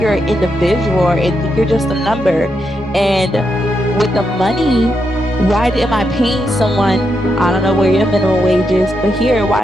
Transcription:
0.00 3.29 C#3 soft
0.00 3.33 E3 soft
0.00 3.31 G#3 medium
0.00 3.31 C#4 soft
0.00 3.30 C#5 medium
0.00 0.12 D#5 medium
0.00 3.30 G#5 medium
0.04 0.87 C#2 medium
0.04 3.35 G#4 soft
0.04 3.34 G#4 medium
0.04 1.29 E5 medium
0.09 3.34 C#2 medium
0.09 3.31 C#4 medium
0.09 1.27 E4 medium
0.09 1.29 E5 medium
0.89 3.30 E3 soft
0.89 3.30 C#4 soft
0.89 3.30 G#4 soft
1.29 1.70 D#4 medium
1.29 1.69 D#5 medium
1.29 1.70 D#5 medium
1.68 2.48 C#4 medium
1.68 2.51 C#5 medium
1.68 2.50 C#5 medium
2.49 3.34 G#3 medium
2.49 3.37 G#4 medium
2.49 3.32 G#4 medium
3.16 6.41 B2 medium
3.21 6.44 F#3 soft
3.26 6.36 D#4 soft
3.30 4.12 B1 medium
3.30 6.43 B1 medium
3.30 4.14 G#4 medium
3.30 7.20 B4 soft
3.30 4.13 G#5 medium
3.35 6.31 B3 medium
3.35 9.56 D#4 medium
3.35 6.48 B4 medium
3.35 9.55 D#5 medium
3.35 6.44 F#5 medium
3.35 3.88 G#5 medium
4.14 6.43 F#3 soft
4.14 6.43 D#4 medium
4.14 4.93 F#4 medium
4.14 6.43 B4 medium
4.14 4.92 F#5 medium
4.14 4.96 F#5 medium
4.93 5.70 D#4 medium
4.93 5.70 D#5 medium
4.93 5.72 D#5 medium
5.70 6.45 C#4 medium
5.70 6.47 C#5 medium
5.70 6.50 C#5 medium
6.28 9.52 G#2 medium
6.33 9.43 G#3 medium
6.37 9.57 D#4 soft
6.41 9.60 A#5 soft
6.47 9.55 G#1 medium
6.47 7.22 G#2 medium
6.47 7.63 B3 loud
6.47 9.60 B3 medium
6.47 9.60 G#4 medium
6.47 7.61 B4 medium
6.47 7.64 B4 medium
6.47 9.60 G#5 medium
7.24 9.55 G#3 medium
7.24 9.55 D#4 medium
7.24 9.55 B4 medium
7.62 8.00 C#4 loud
7.62 8.03 C#5 medium
7.62 8.01 C#5 medium
8.01 8.78 D#4 loud
8.01 8.77 D#5 medium
8.01 8.79 D#5 medium
8.78 9.57 D#4 medium
8.78 9.56 D#5 medium
8.78 9.57 D#5 medium
9.40 9.60 F#2 medium
9.44 9.60 G#3 medium
9.49 9.60 F#4 medium
9.53 9.60 A#4 medium

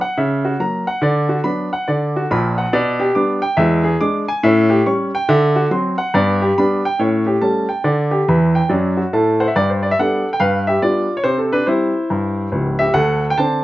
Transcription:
0.01 0.17 F#5 medium
0.18 0.54 C#3 medium
0.18 0.45 E5 medium
0.45 0.61 F#4 medium
0.60 0.83 F#3 soft
0.60 0.84 A#3 soft
0.60 0.88 A#5 medium
0.87 1.02 F#5 medium
1.02 1.38 D3 medium
1.02 1.30 D5 medium
1.29 1.46 F#4 medium
1.44 1.68 F#3 soft
1.44 1.68 B3 soft
1.44 1.68 D4 medium
1.44 1.72 B5 medium
1.73 1.89 F#5 medium
1.88 2.24 D3 medium
1.88 2.16 D5 medium
2.16 2.32 F#4 medium
2.31 2.65 A#1 medium
2.31 2.64 A#2 medium
2.31 2.58 B5 medium
2.58 2.73 F#5 medium
2.73 3.09 B2 loud
2.73 3.01 D5 medium
3.00 3.17 G4 medium
3.15 3.39 G3 soft
3.15 3.39 B3 medium
3.15 3.39 D4 medium
3.15 3.43 D6 medium
3.42 3.58 G5 medium
3.57 3.94 E2 medium
3.57 3.82 G#3 medium
3.57 3.85 E5 medium
3.84 4.01 G#4 medium
4.01 4.24 G#3 medium
4.01 4.25 D4 soft
4.01 4.28 D6 medium
4.28 4.43 G#5 medium
4.43 4.79 A2 loud
4.43 4.68 C#4 medium
4.43 4.71 E5 medium
4.70 4.87 G4 medium
4.86 5.10 G3 soft
4.86 5.10 C#4 medium
4.86 5.14 C#6 medium
5.15 5.29 G5 medium
5.29 5.65 D3 loud
5.29 5.56 E5 medium
5.56 5.72 F#4 medium
5.71 5.94 F#3 medium
5.71 5.95 C4 medium
5.71 5.99 C6 medium
5.98 6.13 F#5 medium
6.14 6.50 G2 medium
6.14 6.39 B3 medium
6.14 6.42 D5 medium
6.42 6.58 G4 medium
6.58 6.81 G3 medium
6.58 6.81 B3 medium
6.58 6.82 D4 medium
6.58 6.85 B5 medium
6.85 7.00 G5 medium
6.99 7.35 A2 medium
6.99 7.24 C#4 medium
6.99 7.27 C#5 medium
7.26 7.43 G4 medium
7.41 7.65 G3 soft
7.41 7.65 A3 medium
7.41 7.66 C#4 soft
7.41 7.69 A5 medium
7.69 7.84 G5 medium
7.84 8.20 D3 medium
7.84 8.12 D5 medium
8.11 8.28 G4 medium
8.28 8.59 E2 medium
8.28 8.59 E3 medium
8.28 8.55 B5 medium
8.55 8.70 G5 medium
8.69 9.01 F#2 medium
8.69 9.01 F#3 medium
8.69 8.97 D5 medium
8.97 9.13 F#4 medium
9.13 9.44 A2 medium
9.13 9.44 A3 medium
9.13 9.40 A5 medium
9.40 9.47 C5 medium
9.40 9.55 F#5 medium
9.48 9.55 E5 medium
9.56 9.91 G2 medium
9.56 9.68 D5 medium
9.70 9.82 C5 soft
9.83 9.90 D5 medium
9.91 9.98 E5 medium
9.99 10.22 G3 soft
9.99 10.22 B3 soft
9.99 10.23 D4 soft
9.99 10.31 A4 medium
9.99 10.28 F#5 medium
10.33 10.40 G5 medium
10.40 10.76 G2 medium
10.40 10.65 B4 medium
10.40 10.63 F5 medium
10.67 10.82 G4 medium
10.67 10.80 E5 medium
10.82 11.06 G3 soft
10.82 11.06 B3 soft
10.82 11.06 D4 soft
10.82 11.15 F4 soft
10.82 11.12 D5 medium
11.17 11.24 C#5 medium
11.24 11.61 C3 medium
11.24 11.38 C5 medium
11.38 11.52 A4 medium
11.52 11.67 D4 medium
11.52 11.65 B4 medium
11.67 11.91 G3 soft
11.67 11.91 C4 soft
11.67 12.76 E4 medium
11.67 12.62 C5 medium
12.10 12.46 G2 medium
12.52 12.86 C#1 medium
12.52 12.86 C#2 medium
12.79 12.94 G4 medium
12.79 12.92 E5 medium
12.94 13.31 D2 medium
12.94 13.28 A4 medium
12.94 13.24 F#5 medium
13.30 13.38 G5 medium
13.38 13.61 D3 soft
13.38 13.62 C4 medium
13.38 13.62 D4 soft
13.38 13.64 C5 medium
13.38 13.64 A5 medium

